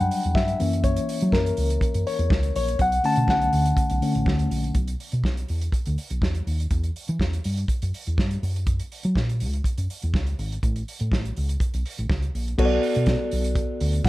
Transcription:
Already playing: reed electric piano F#3 G3 D4 F#5 G5 A5 B5
0.00 fingered electric bass F#2
0.11 open hi-hat
0.23 fingered electric bass E2, closed hi-hat
0.35 fingered electric bass G2, reed electric piano E5, kick, snare
0.48 closed hi-hat
0.59 fingered electric bass F#2, reed electric piano E3 A#3 C#4, open hi-hat
0.73 closed hi-hat
0.84 reed electric piano C#5, kick, closed hi-hat
0.96 closed hi-hat
1.09 open hi-hat
1.20 fingered electric bass F#3, closed hi-hat
1.32 fingered electric bass F#2, reed electric piano A#4, kick, snare
1.46 closed hi-hat
1.57 fingered electric bass C#2, open hi-hat
1.70 closed hi-hat
1.81 kick, closed hi-hat
1.94 fingered electric bass F#2, closed hi-hat
2.07 reed electric piano C#5, open hi-hat
2.19 fingered electric bass E2, closed hi-hat
2.30 fingered electric bass C#2, kick, snare
2.43 closed hi-hat
2.56 fingered electric bass A#1, reed electric piano C#5, open hi-hat
2.68 closed hi-hat
2.79 fingered electric bass B1, reed electric piano F#5, kick, closed hi-hat
2.92 closed hi-hat
3.04 reed electric piano D3 A3 C#4 A5, open hi-hat
3.16 fingered electric bass B2, closed hi-hat
3.28 fingered electric bass B1, reed electric piano F#5, kick, snare
3.42 closed hi-hat
3.53 fingered electric bass D2, open hi-hat
3.66 closed hi-hat
3.77 kick, closed hi-hat
3.90 fingered electric bass B1, closed hi-hat
4.02 reed electric piano D3 A3 C#4, open hi-hat
4.15 fingered electric bass A1, closed hi-hat
4.26 fingered electric bass D2, kick, snare
4.39 closed hi-hat
4.50 fingered electric bass A#1, open hi-hat
4.64 closed hi-hat
4.75 fingered electric bass B1, kick, closed hi-hat
4.88 closed hi-hat
5.00 open hi-hat
5.12 fingered electric bass B2, closed hi-hat
5.24 fingered electric bass B1, kick, snare
5.37 closed hi-hat
5.48 fingered electric bass E2, open hi-hat
5.61 closed hi-hat
5.72 kick, closed hi-hat
5.86 fingered electric bass D2, closed hi-hat
5.98 open hi-hat
6.10 fingered electric bass B1, closed hi-hat
6.22 fingered electric bass E2, kick, snare
6.35 closed hi-hat
6.47 fingered electric bass D#2, open hi-hat
6.60 closed hi-hat
6.71 fingered electric bass E2, kick, closed hi-hat
6.83 closed hi-hat
6.96 open hi-hat
7.08 fingered electric bass E3, closed hi-hat
7.19 fingered electric bass E2, kick, snare
7.33 closed hi-hat
7.44 fingered electric bass G2, open hi-hat
7.57 closed hi-hat
7.68 kick, closed hi-hat
7.82 fingered electric bass F#2, closed hi-hat
7.94 open hi-hat
8.07 fingered electric bass E2, closed hi-hat
8.18 fingered electric bass G2, kick, snare
8.31 closed hi-hat
8.43 fingered electric bass F#2, open hi-hat
8.56 closed hi-hat
8.67 kick, closed hi-hat
8.80 closed hi-hat
8.92 open hi-hat
9.03 fingered electric bass F#3, closed hi-hat
9.15 fingered electric bass A#2, kick, snare
9.29 closed hi-hat
9.40 fingered electric bass C#2, open hi-hat
9.53 closed hi-hat
9.64 kick, closed hi-hat
9.78 fingered electric bass F#2, closed hi-hat
9.90 open hi-hat
10.02 fingered electric bass E2, closed hi-hat
10.14 fingered electric bass C#2, kick, snare
10.27 closed hi-hat
10.39 fingered electric bass G#1, open hi-hat
10.52 closed hi-hat
10.63 fingered electric bass A1, kick, closed hi-hat
10.76 closed hi-hat
10.88 open hi-hat
11.00 fingered electric bass A2, closed hi-hat
11.12 fingered electric bass A1, kick, snare
11.25 closed hi-hat
11.37 fingered electric bass C#2, open hi-hat
11.49 closed hi-hat
11.60 kick, closed hi-hat
11.74 fingered electric bass B1, closed hi-hat
11.86 open hi-hat
11.98 fingered electric bass A1, closed hi-hat
12.10 fingered electric bass C#2, kick, snare
12.22 closed hi-hat
12.35 fingered electric bass A#1, open hi-hat
12.48 closed hi-hat
12.58 fingered electric bass B1, reed electric piano B3 F#4 A4 C#5, kick, crash
12.65 reed electric piano D5
12.83 open hi-hat
12.95 fingered electric bass B2, closed hi-hat
13.06 kick, snare, closed hi-hat
13.31 fingered electric bass B1, open hi-hat
13.44 closed hi-hat
13.56 kick, closed hi-hat
13.81 fingered electric bass D2, open hi-hat
13.93 closed hi-hat
14.04 fingered electric bass B2, kick, closed hi-hat

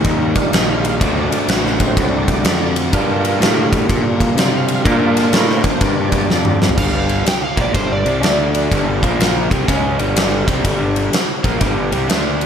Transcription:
Already playing: overdriven electric guitar D#3 G3 A#3 D#4 G4
0.04 picked electric bass D#2, kick, ride
0.35 tonewheel organ G3 D4 F4, muted picked electric bass stroke, kick, ride
0.53 picked electric bass A#1, tonewheel organ D#5, snare, ride
0.69 tonewheel organ F5
0.85 ride
1.00 picked electric bass D2, overdriven electric guitar D3 A3 C4 F#4, tonewheel organ D5, kick, ride
1.31 muted picked electric bass stroke, ride
1.48 picked electric bass A1, tonewheel organ F#4, snare, ride
1.66 tonewheel organ C5, snare
1.78 tonewheel organ F#3 C4, kick, ride
1.96 picked electric bass C2, tonewheel organ D5, kick, ride
2.28 tonewheel organ D5, kick, ride
2.45 picked electric bass F2, snare, ride
2.76 ride
2.91 overdriven electric guitar G2 D3 G3 A#3 D4, picked electric bass G2, tonewheel organ A#3 F4, kick, ride
3.25 ride
3.40 picked electric bass A2, snare, ride
3.73 kick, ride
3.89 picked electric bass A#2, kick, ride
4.20 kick, ride
4.37 picked electric bass C3, tonewheel organ D5, snare, ride
4.55 tonewheel organ F5
4.68 ride
4.84 overdriven electric guitar G2 D3 G3 A#3 D4, picked electric bass A#2, tonewheel organ A#3 F4 D5, kick, ride
5.17 snare, ride
5.33 picked electric bass A2, tonewheel organ F4, snare, ride
5.50 tonewheel organ C5, snare
5.64 muted picked electric bass stroke, kick, ride
5.81 picked electric bass G2, tonewheel organ D5, kick, ride
6.12 tonewheel organ D5, kick, ride
6.29 picked electric bass F2, snare
6.45 mid tom
6.62 snare
6.69 floor tom
6.77 picked electric bass G1, overdriven electric guitar G2 D3 G3, electric slide guitar F5, kick, crash
7.09 ride
7.25 electric slide guitar G5, muted picked electric bass stroke, muted overdriven electric guitar stroke, snare, ride
7.44 electric slide guitar F5
7.56 picked electric bass A#1, overdriven electric guitar A#2 F3 A#3, kick, ride
7.61 electric slide guitar D5
7.73 picked electric bass G1, overdriven electric guitar G2 D3 G3, electric slide guitar C5, kick, ride
7.92 electric slide guitar D5
8.05 picked electric bass C2, overdriven electric guitar C3 G3 C4, ride
8.22 picked electric bass D2, overdriven electric guitar D3 A3 D4, snare, ride
8.55 ride
8.71 picked electric bass G1, overdriven electric guitar G2 D3 G3, kick, ride
9.02 picked electric bass A#1, overdriven electric guitar A#2 F3 A#3, kick, ride
9.21 snare, ride
9.50 picked electric bass C2, overdriven electric guitar C3 G3 C4, kick, ride
9.67 picked electric bass C#2, overdriven electric guitar C#3 G#3 C#4, kick, ride
9.98 picked electric bass G1, overdriven electric guitar G2 D3 G3, ride
10.16 snare, ride
10.47 picked electric bass C2, overdriven electric guitar C3 G3 C4, kick, ride
10.64 picked electric bass G1, overdriven electric guitar G2 D3 G3, kick, ride
10.96 ride
11.12 muted picked electric bass stroke, muted overdriven electric guitar stroke, snare, ride
11.43 picked electric bass A#1, overdriven electric guitar A#2 F3 A#3, kick, ride
11.60 picked electric bass G1, overdriven electric guitar G2 D3 G3, kick, ride
11.92 picked electric bass C2, overdriven electric guitar C3 G3 C4, ride
12.08 picked electric bass D2, overdriven electric guitar D3 A3 D4, snare, ride
12.41 ride

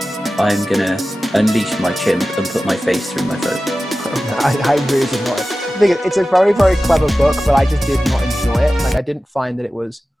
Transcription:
Already playing: string section D3 F#3 B3 D4 B4, supersaw synth E5, riser
0.01 open hi-hat, shaker
0.14 closed hi-hat, shaker
0.25 supersaw synth D5, snare, closed hi-hat, shaker
0.38 closed hi-hat
0.50 open hi-hat, shaker
0.62 closed hi-hat, shaker
0.74 string section C#3 F#3 A#3 F#4 A#4, synth pluck A#4, snare, closed hi-hat, shaker
0.87 synth pluck C#4, closed hi-hat
0.99 synth pluck C#4, open hi-hat, shaker
1.11 closed hi-hat, shaker
1.23 synth pluck C#4, snare, closed hi-hat, shaker
1.36 synth pluck C#4, closed hi-hat
1.47 supersaw synth E5, open hi-hat, shaker
1.60 closed hi-hat, shaker
1.72 supersaw synth D5, snare, closed hi-hat, shaker
1.84 closed hi-hat, shaker
1.96 open hi-hat, shaker
2.09 closed hi-hat, shaker
2.21 supersaw synth C#5, snare, closed hi-hat, shaker
2.33 closed hi-hat
2.45 open hi-hat, shaker
2.58 closed hi-hat, shaker
2.69 string section D3 B3 D4 B4, synth pluck B4, snare, closed hi-hat, shaker
2.82 synth pluck B3, closed hi-hat
2.94 synth pluck B3, snare, open hi-hat, shaker
3.06 closed hi-hat, shaker
3.18 synth pluck B3, snare, closed hi-hat, shaker
3.31 synth pluck B3, closed hi-hat
3.42 supersaw synth E5, snare, open hi-hat, shaker
3.55 closed hi-hat, shaker
3.67 synth pluck B4, supersaw synth D5, snare, closed hi-hat, shaker
3.80 synth pluck B3, closed hi-hat, shaker
3.91 synth pluck B3, snare, open hi-hat, shaker
4.04 closed hi-hat, shaker
4.16 synth pluck B3, supersaw synth C#5, snare, closed hi-hat, shaker
4.28 synth pluck B3, closed hi-hat
4.40 snare, open hi-hat, shaker
4.53 closed hi-hat, shaker
4.64 string section D3 A3 E4 A4, synth pluck B4, snare, closed hi-hat, shaker
4.77 synth pluck B3, snare, closed hi-hat
4.89 synth pluck B3, snare, open hi-hat, shaker
5.02 snare, closed hi-hat, shaker
5.13 synth pluck B4, snare, closed hi-hat, shaker
5.26 synth pluck B3, snare, closed hi-hat
5.38 synth pluck B3, supersaw synth F#5, snare, open hi-hat, shaker
5.50 snare, closed hi-hat, shaker
5.62 synth pluck B4
5.75 synth pluck B3
5.86 synth pluck B4
5.99 synth pluck B3
6.11 synth pluck B4
6.24 synth pluck B3
6.35 synth pluck B4
6.48 synth pluck B3
6.60 string section D3 F#3 B3 D4 F#4, synth pluck B4, supersaw synth C#5, violin section C#6, kick, closed hi-hat, crash, impact, shaker
6.72 synth pluck B3, closed hi-hat, shaker
6.84 analog synth bass B1, synth pluck B3, open hi-hat, shaker
6.97 analog synth bass B1, finger snap, closed hi-hat, shaker
7.08 synth pluck B3, supersaw synth C#5, violin section C#6, kick, snare, closed hi-hat, shaker
7.21 analog synth bass B1, synth pluck B3, closed hi-hat
7.33 open hi-hat, shaker
7.45 analog synth bass B1, closed hi-hat, shaker
7.57 supersaw synth D5, violin section D6, kick, closed hi-hat, shaker
7.70 closed hi-hat, shaker
7.82 analog synth bass B1, supersaw synth C#5, violin section C#6, open hi-hat, shaker
7.94 analog synth bass B1, closed hi-hat, shaker
8.06 supersaw synth D5, violin section D6, kick, snare, closed hi-hat, shaker
8.19 analog synth bass B1, closed hi-hat, shaker
8.30 open hi-hat, shaker
8.43 analog synth bass B1, closed hi-hat, shaker
8.55 string section A#3 A#4, supersaw synth A#4, synth pluck A#4, violin section A#5, kick, closed hi-hat, shaker
8.67 synth pluck C#4, closed hi-hat, shaker
8.79 analog synth bass A#1, synth pluck C#4, open hi-hat, shaker
8.92 analog synth bass A#1, finger snap, closed hi-hat, shaker

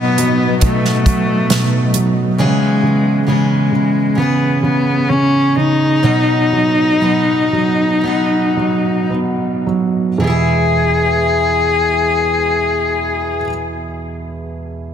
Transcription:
Already playing: felt piano B2 F#3, steel-string acoustic guitar F#3 B3 D#4 F#4, ambient pad F#3 B3 D#4 B4 D#5, cello B3, downlifter
0.18 felt piano F#3, closed hi-hat
0.60 felt piano B2, steel-string acoustic guitar F#3 B3, kick, closed hi-hat
0.64 cello A3, steel-string acoustic guitar D#4 F#4
0.85 snare
1.06 felt piano F#3, kick, closed hi-hat
1.50 felt piano B2, snare, closed hi-hat
1.94 felt piano F#3, closed hi-hat
2.38 steel-string acoustic guitar C#3 E3 B3 C#4 G#4, felt piano C#3, cello G#3
2.83 felt piano C#3
3.27 felt piano C#3, steel-string acoustic guitar E3 B3 C#4 G#4, cello G#3
3.72 felt piano C#3
4.15 felt piano C#3, steel-string acoustic guitar E3 B3, cello B3
4.20 steel-string acoustic guitar C#4 G#4
4.63 felt piano C#3, cello B3
5.09 felt piano C#3, cello C#4
5.56 felt piano C#3, cello D#4
6.03 steel-string acoustic guitar B2 F#3 B3 D#4 F#4, felt piano B2
6.52 felt piano F#3
7.00 steel-string acoustic guitar F#3 B3 D#4 F#4, felt piano B3
7.53 felt piano F#3
8.01 steel-string acoustic guitar F#3 B3, felt piano B3
8.05 steel-string acoustic guitar D#4 F#4
8.57 felt piano F#3
9.10 felt piano B3
9.67 felt piano F#3
10.18 felt piano E2 B2, steel-string acoustic guitar E3
10.23 felt piano E3 G#3, steel-string acoustic guitar B3, cello G#4
10.27 felt piano B3 E4, steel-string acoustic guitar E4 G#4

